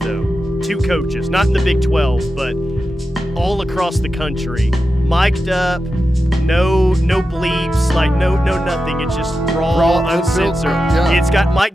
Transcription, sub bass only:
0, 0, Header, 1, 2, 480
1, 0, Start_track
1, 0, Tempo, 789474
1, 483, Time_signature, 4, 2, 24, 8
1, 7050, End_track
2, 0, Start_track
2, 0, Title_t, "Sub bass"
2, 0, Program_c, 0, 38
2, 0, Note_on_c, 0, 28, 97
2, 355, Note_off_c, 0, 28, 0
2, 483, Note_on_c, 0, 28, 92
2, 835, Note_off_c, 0, 28, 0
2, 861, Note_on_c, 0, 35, 99
2, 1315, Note_off_c, 0, 35, 0
2, 1341, Note_on_c, 0, 28, 96
2, 2275, Note_off_c, 0, 28, 0
2, 2402, Note_on_c, 0, 28, 92
2, 2754, Note_off_c, 0, 28, 0
2, 2781, Note_on_c, 0, 35, 98
2, 3235, Note_off_c, 0, 35, 0
2, 3262, Note_on_c, 0, 28, 93
2, 3599, Note_off_c, 0, 28, 0
2, 3603, Note_on_c, 0, 35, 98
2, 4303, Note_off_c, 0, 35, 0
2, 4325, Note_on_c, 0, 28, 95
2, 4676, Note_off_c, 0, 28, 0
2, 4701, Note_on_c, 0, 35, 98
2, 5155, Note_off_c, 0, 35, 0
2, 5183, Note_on_c, 0, 28, 99
2, 6116, Note_off_c, 0, 28, 0
2, 6245, Note_on_c, 0, 28, 91
2, 6595, Note_off_c, 0, 28, 0
2, 6621, Note_on_c, 0, 35, 98
2, 7050, Note_off_c, 0, 35, 0
2, 7050, End_track
0, 0, End_of_file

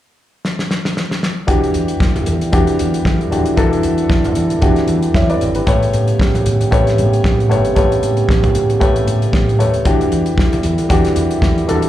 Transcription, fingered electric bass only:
0, 0, Header, 1, 2, 480
1, 0, Start_track
1, 0, Tempo, 523104
1, 1362, Time_signature, 4, 2, 24, 8
1, 10908, End_track
2, 0, Start_track
2, 0, Title_t, "Fingered electric bass"
2, 0, Program_c, 0, 33
2, 1363, Note_on_c, 0, 28, 92
2, 1531, Note_off_c, 0, 28, 0
2, 1604, Note_on_c, 0, 40, 89
2, 1773, Note_off_c, 0, 40, 0
2, 1840, Note_on_c, 0, 28, 85
2, 2010, Note_off_c, 0, 28, 0
2, 2086, Note_on_c, 0, 40, 88
2, 2324, Note_on_c, 0, 28, 92
2, 2338, Note_off_c, 0, 40, 0
2, 2493, Note_off_c, 0, 28, 0
2, 2569, Note_on_c, 0, 40, 82
2, 2736, Note_off_c, 0, 40, 0
2, 2802, Note_on_c, 0, 40, 87
2, 2971, Note_off_c, 0, 40, 0
2, 3043, Note_on_c, 0, 27, 65
2, 3212, Note_off_c, 0, 27, 0
2, 3284, Note_on_c, 0, 28, 102
2, 3453, Note_off_c, 0, 28, 0
2, 3525, Note_on_c, 0, 40, 99
2, 3694, Note_off_c, 0, 40, 0
2, 3761, Note_on_c, 0, 28, 81
2, 3931, Note_off_c, 0, 28, 0
2, 4004, Note_on_c, 0, 40, 83
2, 4173, Note_off_c, 0, 40, 0
2, 4242, Note_on_c, 0, 28, 105
2, 4412, Note_off_c, 0, 28, 0
2, 4483, Note_on_c, 0, 40, 94
2, 4652, Note_off_c, 0, 40, 0
2, 4722, Note_on_c, 0, 40, 91
2, 4892, Note_off_c, 0, 40, 0
2, 4965, Note_on_c, 0, 32, 78
2, 5134, Note_off_c, 0, 32, 0
2, 5206, Note_on_c, 0, 33, 89
2, 5375, Note_off_c, 0, 33, 0
2, 5450, Note_on_c, 0, 45, 89
2, 5617, Note_off_c, 0, 45, 0
2, 5687, Note_on_c, 0, 33, 87
2, 5855, Note_off_c, 0, 33, 0
2, 5930, Note_on_c, 0, 45, 95
2, 6097, Note_off_c, 0, 45, 0
2, 6170, Note_on_c, 0, 33, 109
2, 6413, Note_on_c, 0, 45, 81
2, 6427, Note_off_c, 0, 33, 0
2, 6579, Note_off_c, 0, 45, 0
2, 6648, Note_on_c, 0, 45, 88
2, 6895, Note_on_c, 0, 32, 66
2, 6909, Note_off_c, 0, 45, 0
2, 7060, Note_off_c, 0, 32, 0
2, 7131, Note_on_c, 0, 33, 98
2, 7298, Note_off_c, 0, 33, 0
2, 7369, Note_on_c, 0, 45, 95
2, 7536, Note_off_c, 0, 45, 0
2, 7607, Note_on_c, 0, 33, 88
2, 7775, Note_off_c, 0, 33, 0
2, 7852, Note_on_c, 0, 45, 94
2, 8018, Note_off_c, 0, 45, 0
2, 8090, Note_on_c, 0, 33, 89
2, 8257, Note_off_c, 0, 33, 0
2, 8325, Note_on_c, 0, 45, 89
2, 8494, Note_off_c, 0, 45, 0
2, 8563, Note_on_c, 0, 45, 96
2, 8807, Note_on_c, 0, 27, 65
2, 8821, Note_off_c, 0, 45, 0
2, 8975, Note_off_c, 0, 27, 0
2, 9047, Note_on_c, 0, 28, 95
2, 9215, Note_off_c, 0, 28, 0
2, 9289, Note_on_c, 0, 40, 91
2, 9456, Note_off_c, 0, 40, 0
2, 9525, Note_on_c, 0, 28, 83
2, 9694, Note_off_c, 0, 28, 0
2, 9766, Note_on_c, 0, 40, 89
2, 10006, Note_on_c, 0, 28, 112
2, 10020, Note_off_c, 0, 40, 0
2, 10174, Note_off_c, 0, 28, 0
2, 10244, Note_on_c, 0, 40, 81
2, 10413, Note_off_c, 0, 40, 0
2, 10482, Note_on_c, 0, 40, 85
2, 10652, Note_off_c, 0, 40, 0
2, 10726, Note_on_c, 0, 27, 73
2, 10894, Note_off_c, 0, 27, 0
2, 10908, End_track
0, 0, End_of_file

